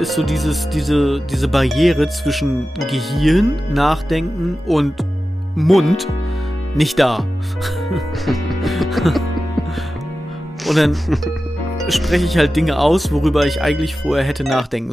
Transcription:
Already playing: G#2 F#3 A#3 C4 D#4 F4 G#4 F5
0.09 C5
0.22 C#2 G#3 C4 D#4 F4
1.34 C#2
1.71 D#5
2.78 A#3 C#4 D#4 G#4 C#5
3.16 F#1
4.63 C#2
4.99 F#2
5.71 A#3 C#4 D#4 F#4
6.09 B1
7.19 F#2
7.55 D#4 B4
7.76 C#4 A#4
7.92 D#2 D#4 B4
8.13 F#2 C#4 A#4
8.27 E2 G3 B3 D4 F#4
8.64 G3 B3 D4 F#4
9.00 D#2 F#3 A#3 C#4 F4
9.96 D#3
10.85 D#2
11.23 A#4
11.56 F#3 A#3 C#4 F4
11.80 C5
11.93 C#2 G#3 C4 D#4 F4
13.05 C#2
13.42 C#5
14.46 A3 F5
14.50 C#4 D#4 G#4 D#5
14.56 A#3

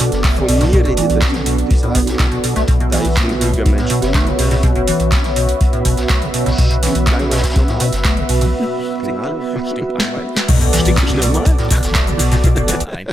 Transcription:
Already playing: B3 F#4 A4 D5
0.00 closed hi-hat
0.12 F#1, snare, closed hi-hat
0.24 A3, kick, snare, clap, closed hi-hat
0.36 B2, closed hi-hat
0.48 B1 B2, open hi-hat
0.61 B2, snare, closed hi-hat
0.73 B2, kick, closed hi-hat
0.85 F#1 B2, closed hi-hat
0.97 E3, closed hi-hat, open hi-hat
1.10 B1, closed hi-hat
1.21 D4, kick, snare, clap, closed hi-hat
1.34 B2, snare, closed hi-hat
1.46 B2, closed hi-hat, open hi-hat
1.58 closed hi-hat
1.70 kick, closed hi-hat
1.83 A2, closed hi-hat
1.95 F#1 B3, kick, closed hi-hat, open hi-hat
2.07 B1, snare, closed hi-hat
2.19 B2, kick, snare, clap, closed hi-hat
2.32 B1 B2, closed hi-hat
2.44 B2, closed hi-hat, open hi-hat
2.56 B1 A3, snare, closed hi-hat
2.67 B1 B2 B4 E5, kick, closed hi-hat
2.80 B2, closed hi-hat
2.92 E3, snare, closed hi-hat, open hi-hat
2.98 C#5
3.05 B1, closed hi-hat
3.16 D4, kick, snare, clap, closed hi-hat
3.29 B2, snare, closed hi-hat
3.41 B2, closed hi-hat, open hi-hat
3.54 kick, closed hi-hat
3.66 kick, closed hi-hat
3.78 A2, snare, closed hi-hat
3.90 B2, closed hi-hat, open hi-hat
4.02 F#1, snare, closed hi-hat
4.14 A3, kick, snare, clap, closed hi-hat
4.27 B2, closed hi-hat
4.39 B1 B2, open hi-hat
4.51 B2, snare, closed hi-hat
4.63 B2, kick, closed hi-hat
4.75 F#1 B2, closed hi-hat
4.87 E3, closed hi-hat, open hi-hat
4.99 B1, closed hi-hat
5.12 D4, kick, snare, clap, closed hi-hat
5.24 B2, snare, closed hi-hat
5.36 B2, closed hi-hat, open hi-hat
5.49 closed hi-hat
5.61 kick, closed hi-hat
5.73 A2, closed hi-hat
5.85 F#1 B2, kick, closed hi-hat, open hi-hat
5.97 B1, snare, closed hi-hat
6.09 A3, kick, snare, clap, closed hi-hat
6.22 B1 B2, closed hi-hat
6.34 B2, closed hi-hat, open hi-hat
6.46 B1 B2, snare, closed hi-hat
6.58 B1 B2, kick, closed hi-hat
6.71 B2, closed hi-hat
6.83 E3, snare, closed hi-hat, open hi-hat
6.95 B1, closed hi-hat
7.06 D4, kick, snare, clap, closed hi-hat
7.19 B2, snare, closed hi-hat
7.31 B2, snare, closed hi-hat, open hi-hat
7.37 snare, closed hi-hat
7.43 kick, snare, closed hi-hat
7.50 snare, closed hi-hat
7.55 kick, closed hi-hat
7.68 A2, snare, closed hi-hat
7.80 B2, closed hi-hat, open hi-hat
7.92 F#1, snare, closed hi-hat
8.04 A3, kick, snare, clap, closed hi-hat
8.17 B2, closed hi-hat
8.29 B1 B2, open hi-hat
8.41 B2, closed hi-hat
10.00 snare
10.36 snare
10.48 B1 B2 B3 F#4 A4 D5, kick, closed hi-hat, crash, impact, cabasa
10.61 B2, closed hi-hat, cabasa
10.73 E3, snare, closed hi-hat, open hi-hat, cabasa
10.85 B1, closed hi-hat, cabasa
10.97 D4, kick, snare, clap, closed hi-hat, cabasa
11.09 B2, kick, snare, closed hi-hat
11.21 B2, closed hi-hat, open hi-hat, cabasa
11.34 closed hi-hat, cabasa
11.45 kick, closed hi-hat, cabasa
11.58 A2, snare, closed hi-hat
11.70 B2, kick, closed hi-hat, open hi-hat, cabasa
11.83 F#1, snare, closed hi-hat, cabasa
11.95 A3, kick, snare, clap, closed hi-hat, cabasa
12.07 B2, closed hi-hat, cabasa
12.19 B1 B2, open hi-hat, cabasa
12.31 B2, snare, closed hi-hat, cabasa
12.44 B2, kick, closed hi-hat, cabasa
12.56 F#1 B2, closed hi-hat, cabasa
12.68 E3, closed hi-hat, open hi-hat, cabasa
12.80 B1, closed hi-hat, cabasa

